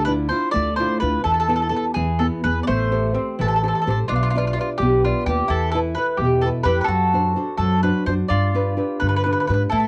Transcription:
Already playing: upright bass D2, nylon-string guitar D3
0.05 nylon-string guitar D4 E4 F4, mandolin B4
0.29 nylon-string guitar D4 E4 F4, mandolin C5
0.51 upright bass D2, nylon-string guitar A3, mandolin D5
0.76 nylon-string guitar D4 E4 F4, mandolin C5
1.00 upright bass D2, nylon-string guitar D4 E4 F4, mandolin B4
1.24 upright bass E2, nylon-string guitar E3, mandolin A4
1.34 mandolin A4
1.40 mandolin A4
1.48 nylon-string guitar B3 E4 A4, mandolin A4
1.56 mandolin A4
1.62 mandolin A4
1.69 nylon-string guitar B3 E4 A4, mandolin A4
1.76 mandolin A4
1.94 upright bass E2, nylon-string guitar E3, mandolin G#4
2.19 nylon-string guitar B3 E4 G#4, mandolin A4
2.44 upright bass E2, nylon-string guitar B3 E4 G#4, mandolin B4
2.63 mandolin D5
2.67 upright bass A1, mandolin A3 C5, nylon-string guitar A3
2.92 nylon-string guitar G4 A4 C5
3.14 mandolin C4, nylon-string guitar G4 A4 C5
3.39 upright bass A1, nylon-string guitar E3, mandolin A4
3.48 mandolin A4
3.56 mandolin A4
3.63 nylon-string guitar G4 A4 C5, mandolin A4
3.68 mandolin A4
3.75 mandolin A4
3.82 mandolin A4
3.87 upright bass A1, nylon-string guitar G4 A4 C5, mandolin A4
4.08 upright bass B1, nylon-string guitar B3, mandolin D4 F4
4.16 mandolin F4
4.23 mandolin F4
4.30 mandolin F4
4.35 nylon-string guitar F4 B4 D5, mandolin F4
4.47 mandolin F4
4.53 mandolin F4
4.58 nylon-string guitar F4 B4 D5, mandolin F4
4.78 upright bass B1, mandolin G4
4.82 nylon-string guitar B3
5.05 nylon-string guitar F4 B4 D5, mandolin F4
5.26 upright bass D#2, nylon-string guitar F4 B4 D5, mandolin G4
5.48 upright bass E2, nylon-string guitar E3, mandolin E4 A4
5.71 nylon-string guitar E4 A4 B4, mandolin A4
5.94 nylon-string guitar E4 A4 B4, mandolin B4
6.17 upright bass E2, nylon-string guitar B2, mandolin G4
6.41 nylon-string guitar E4 A4, mandolin A4
6.45 nylon-string guitar B4
6.63 upright bass F2, nylon-string guitar E4 A4 B4, mandolin G4 B4
6.81 mandolin A4 B4
6.88 upright bass F#2, nylon-string guitar F#3, mandolin F#4
7.13 nylon-string guitar D4 F#4 C5
7.36 nylon-string guitar D4 F#4 C5
7.57 upright bass F#2, nylon-string guitar F#3, mandolin A4
7.83 nylon-string guitar D4 F#4 C5, mandolin B4
8.06 upright bass F#2, nylon-string guitar D4 F#4 C5, mandolin C5
8.28 upright bass G2, mandolin F4 D5
8.33 nylon-string guitar G3
8.55 nylon-string guitar D4 G4 B4
8.77 nylon-string guitar D4 G4 B4
9.00 upright bass G2, nylon-string guitar D3, mandolin B4
9.09 mandolin B4
9.16 mandolin B4
9.24 nylon-string guitar D4 G4 B4, mandolin B4
9.32 mandolin B4
9.40 mandolin B4
9.47 upright bass G#2, nylon-string guitar D4 G4 B4, mandolin B4
9.54 mandolin B4
9.70 upright bass A2, nylon-string guitar A3, mandolin E4 A4
9.80 mandolin A4

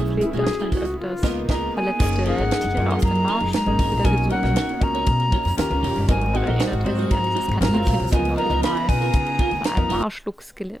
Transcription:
Already playing: upright bass B1, grand piano A3 C#4 E4 G#4, clean electric guitar A3 E4 G#4, string section A3 B3 E4
0.20 grand piano A3 C#4 E4 G#4, flute E4, muted clean electric guitar stroke, closed hi-hat
0.32 upright bass B1, grand piano A3 C#4 E4 F#4, clean electric guitar A3 E4 G#4, closed hi-hat
0.38 flute G#4
0.47 muted clean electric guitar stroke, snare
0.59 clean electric guitar A3 E4 G#4, closed hi-hat
0.72 upright bass C#2, clean electric guitar A3 E4 G#4, flute F#4, kick, open hi-hat
0.85 muted clean electric guitar stroke, closed hi-hat
0.97 string section C#3 D#4 F4 A#4, flute F4
1.23 upright bass C#2, grand piano A#3 B3 D#4 F4, clean electric guitar B3 F4 A#4, kick, snare, crash
1.48 upright bass C#2, grand piano A#3 B3 D#4 G#4, clean electric guitar B3 F4 A#4, flute A#5, kick, snare, crash
1.77 flute G#5
1.99 upright bass F#1, string section F#3 D#4 G#4 A#4, grand piano A#3 C#4 D#4 G#4, clean electric guitar D#4 G#4 A#4, kick, crash
2.13 muted clean electric guitar stroke, ride
2.25 grand piano A#3 C#4 D#4 G#4, clean electric guitar D#4 G#4 A#4, flute F#5, ride
2.38 upright bass G#1, grand piano A#3 C#4 D#4 G#4, clean electric guitar D#4 G#4 A#4, ride
2.51 clean electric guitar D#4 G#4 A#4, snare, ride
2.64 upright bass F#1, muted clean electric guitar stroke, ride
2.77 upright bass F#2, grand piano A#3 C#4 D#4 F4, muted clean electric guitar stroke, ride
2.90 clean electric guitar D#4 G#4 A#4, ride
3.02 upright bass F#2, flute A#5, muted clean electric guitar stroke, kick, ride
3.15 muted clean electric guitar stroke, ride
3.28 clean electric guitar D#4 G#4 A#4, ride
3.40 upright bass F#1, muted clean electric guitar stroke, ride
3.53 flute A#5, snare, ride
3.66 upright bass G#1, grand piano A#3 C#4 D#4 G#4, muted clean electric guitar stroke, ride
3.79 upright bass G#1, clean electric guitar D#4 G#4 A#4, kick, open hi-hat, ride
3.92 upright bass A#1, muted clean electric guitar stroke, ride
4.04 upright bass B1, string section A#3 B3, grand piano C#4 D#4 F#4 A#4, clean electric guitar D#4 A#4 C#5, flute G#5, kick, hi-hat pedal, ride
4.17 muted clean electric guitar stroke, ride
4.30 grand piano C#4 D#4 F#4 A#4, clean electric guitar D#4 A#4 C#5, flute F#5, ride
4.42 upright bass B1, grand piano C#4 D#4 F#4 A#4, clean electric guitar D#4 A#4 C#5, snare, ride
4.56 clean electric guitar D#4 A#4 C#5, snare, ride
4.69 muted clean electric guitar stroke, ride
4.80 upright bass C#2, grand piano C#4 D#4 F#4 A#4, flute A#5, muted clean electric guitar stroke, kick, ride
4.95 clean electric guitar D#4 A#4 C#5, ride
5.06 upright bass B2, muted clean electric guitar stroke, kick, ride
5.20 muted clean electric guitar stroke, ride
5.32 clean electric guitar D#4 A#4 C#5, kick, ride
5.45 upright bass F2, muted clean electric guitar stroke, snare, ride
5.57 upright bass D#2, string section D#3 C#4 G4, grand piano C#4 F4 G4 A#4, flute A#5, snare, ride
5.70 upright bass C#2, grand piano C#4 F4 G4 A#4, muted clean electric guitar stroke, ride
5.83 upright bass F1, clean electric guitar D#4 G4 C#5, open hi-hat, ride
5.96 upright bass G1, muted clean electric guitar stroke, ride
6.08 upright bass G#1, string section G#3 C4 F#4, grand piano C4 D#4 F#4 A#4, clean electric guitar D#4 F#4 C5, flute G#5, kick, hi-hat pedal, ride
6.21 muted clean electric guitar stroke, ride
6.33 grand piano C4 D#4 F#4 G#4, clean electric guitar D#4 F#4 C5, flute F#5, ride
6.46 upright bass A#1, grand piano C4 D#4 F#4 A#4, clean electric guitar D#4 F#4 C5, ride
6.59 clean electric guitar D#4 F#4 C5, snare, ride
6.72 upright bass G#1, muted clean electric guitar stroke, ride
6.84 upright bass G#2, grand piano C4 D#4 F#4 C5, muted clean electric guitar stroke, ride
6.98 clean electric guitar D#4 F#4 C5, ride
7.11 upright bass G#2, flute A#5, muted clean electric guitar stroke, kick, ride
7.23 muted clean electric guitar stroke, ride
7.35 clean electric guitar D#4 F#4 C5, ride
7.48 upright bass G#1, muted clean electric guitar stroke, ride
7.61 upright bass G#1, string section F#3, grand piano C4 F4 F#4 A#4, flute A#5, muted clean electric guitar stroke, snare, ride
7.73 upright bass F#1, grand piano C4 F4 F#4 A#4, clean electric guitar F#4 C5 F5, ride
7.87 upright bass A#1, clean electric guitar F#4 C5 F5, kick, open hi-hat, ride
8.00 upright bass C2, muted clean electric guitar stroke, ride
8.11 upright bass C#2, string section C#3 B3 D#4 F4 A#5, grand piano B3 D#4 F4 A#4, clean electric guitar B3 F4 A#4, flute G#5, kick, hi-hat pedal, ride
8.25 muted clean electric guitar stroke, ride
8.37 grand piano B3 D#4 F4 A#4, clean electric guitar B3 F4 A#4, flute A#5, ride
8.50 upright bass C#2, grand piano B3 D#4 F4 A#4, clean electric guitar B3 F4 A#4, ride
8.63 clean electric guitar B3 F4 A#4, flute B5, snare, ride
8.75 muted clean electric guitar stroke, ride
8.88 upright bass B2, grand piano B3 D#4 F4 B4, flute G#5, muted clean electric guitar stroke, kick, open hi-hat, ride
9.01 clean electric guitar B3 F4 A#4, ride
9.13 upright bass C#3, muted clean electric guitar stroke, kick, hi-hat pedal, ride
9.26 muted clean electric guitar stroke, ride
9.39 clean electric guitar B3 F4 A#4, kick, ride
9.51 upright bass D#2, muted clean electric guitar stroke, ride
9.64 flute A#5, snare, ride
9.77 upright bass F2, grand piano B3 D#4 F4 A#4, muted clean electric guitar stroke, kick, ride
9.89 upright bass F#1, clean electric guitar B3 F4 A#4, open hi-hat, ride

